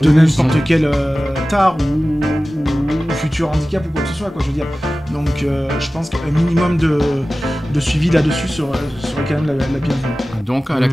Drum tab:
HH |x-----x--x--x-----x--x--x-----x--x--x-----x--x--|x-----x--x--x-----x--x--x-----x--x--x-----x--x--|------------------------------------------------|
SD |------------r-----------------------r--r--r-----|------------r-----------------------r--r--r-----|o---o-------o---o-------o---o-------o---o---o---|
BD |o-----------o-----------o-----------o--------o--|o-----------o-----------o-----------o--------o--|o-----------o-----------o-----------o-----------|